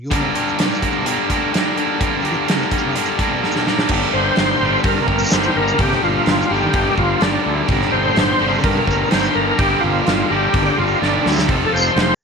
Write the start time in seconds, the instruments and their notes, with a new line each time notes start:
0.10 distorted electric guitar G2 D3 G3 A#3 D4 A#4, kick, closed hi-hat
0.33 distorted electric guitar G2 D3 G3 A#3 D4 A#4, closed hi-hat
0.56 distorted electric guitar G2 D3 G3 A#3 D4 A#4, snare, closed hi-hat
0.81 distorted electric guitar G2 D3 G3 A#3 D4 A#4, kick, closed hi-hat
1.04 distorted electric guitar G2 D3 G3 A#3 D4 A#4, closed hi-hat
1.28 distorted electric guitar G2 D3 G3 A#3 D4 A#4, kick, closed hi-hat
1.51 distorted electric guitar G2 D3 G3 A#3 D4 A#4, closed hi-hat
1.55 snare
1.75 distorted electric guitar G2 D3 G3 A#3 D4 A#4, closed hi-hat
1.99 distorted electric guitar G2 D3 G3 A#3 D4 A#4, kick, closed hi-hat
2.23 distorted electric guitar G2 D3 G3 A#3 D4 A#4, closed hi-hat
2.47 distorted electric guitar G2 D3 G3 A#3 D4 A#4, snare, closed hi-hat
2.70 distorted electric guitar G2 D3 G3 A#3 D4 A#4, kick, closed hi-hat
2.94 distorted electric guitar G2 D3 G3 A#3 D4 A#4, closed hi-hat
3.17 distorted electric guitar G2 D3 G3 A#3 D4 A#4, kick, closed hi-hat
3.41 distorted electric guitar G2 D3 G3 A#3 D4 A#4, snare
3.56 snare
3.65 distorted electric guitar G2 D3 G3 A#3 D4 A#4, snare
3.79 snare
3.88 fingered electric bass G1, overdriven electric guitar G2 D3, distorted electric guitar G3 D4 G4, kick, crash
3.92 overdriven electric guitar G3, distorted electric guitar A#4
4.02 snare
4.13 fingered electric bass G1, tonewheel organ C5
4.36 fingered electric bass G1, snare, open hi-hat
4.59 fingered electric bass G1, overdriven electric guitar D3, distorted electric guitar G3 D4 G4 A#4
4.64 overdriven electric guitar G2
4.84 fingered electric bass G2, tonewheel organ A#4, kick, open hi-hat
5.08 fingered electric bass G1, tonewheel organ A#4, kick
5.30 fingered electric bass G1, overdriven electric guitar G2 D3, distorted electric guitar G3 D4 G4, tonewheel organ C5, snare, open hi-hat
5.34 overdriven electric guitar G3, distorted electric guitar A#4
5.56 fingered electric bass G1, tonewheel organ A#4
5.78 fingered electric bass G1, overdriven electric guitar G2 D3, distorted electric guitar G3 D4 G4, tonewheel organ G4, kick, open hi-hat
5.82 distorted electric guitar A#4
5.91 snare
6.03 fingered electric bass G1, tonewheel organ F4
6.26 fingered electric bass G1, snare, open hi-hat
6.49 fingered electric bass G1, overdriven electric guitar D3, distorted electric guitar G3 D4 G4 A#4, tonewheel organ G4
6.54 overdriven electric guitar G2
6.73 fingered electric bass G1, kick, open hi-hat
6.97 fingered electric bass G1, tonewheel organ F4, kick
7.19 fingered electric bass G1, overdriven electric guitar G2 D3, distorted electric guitar G3 D4 G4, tonewheel organ D4, snare, open hi-hat
7.24 overdriven electric guitar G3, distorted electric guitar A#4
7.46 fingered electric bass D2
7.68 fingered electric bass G1, overdriven electric guitar G2 D3, distorted electric guitar G3 D4 G4, kick, open hi-hat
7.72 distorted electric guitar A#4
7.82 snare
7.92 fingered electric bass G1, tonewheel organ C5
8.16 fingered electric bass G1, snare, open hi-hat
8.39 fingered electric bass G1, overdriven electric guitar G2 D3 G3, distorted electric guitar D4 G4 A#4
8.43 distorted electric guitar G3
8.64 fingered electric bass G2, tonewheel organ A#4, kick, open hi-hat
8.87 fingered electric bass G1, tonewheel organ A#4, kick
9.10 fingered electric bass G1, overdriven electric guitar G2 D3, distorted electric guitar G3 D4 G4 A#4, tonewheel organ C5, snare, open hi-hat
9.15 overdriven electric guitar G3
9.35 fingered electric bass G1, tonewheel organ A#4
9.57 fingered electric bass G1, overdriven electric guitar G2 D3, distorted electric guitar G3 D4 G4 A#4, tonewheel organ G4, kick, open hi-hat
9.62 overdriven electric guitar G3
9.81 fingered electric bass G1, tonewheel organ F4
10.07 fingered electric bass G1, snare, open hi-hat
10.29 fingered electric bass G1, overdriven electric guitar D3, distorted electric guitar G3 D4 G4 A#4, tonewheel organ G4
10.33 overdriven electric guitar G2
10.54 fingered electric bass G1, kick, open hi-hat
10.77 fingered electric bass G1, tonewheel organ F4
10.99 fingered electric bass G1, overdriven electric guitar G2 D3, distorted electric guitar G3 D4 G4 A#4, tonewheel organ D4, snare
11.04 overdriven electric guitar G3
11.26 fingered electric bass D2, snare
11.38 snare
11.48 fingered electric bass F1, overdriven electric guitar F2 C3, distorted electric guitar F3 A3 C4 F4 A4, kick, open hi-hat
11.52 overdriven electric guitar F3
11.66 tonewheel organ A4
11.73 fingered electric bass F1, tonewheel organ C5
11.96 fingered electric bass F1, snare, open hi-hat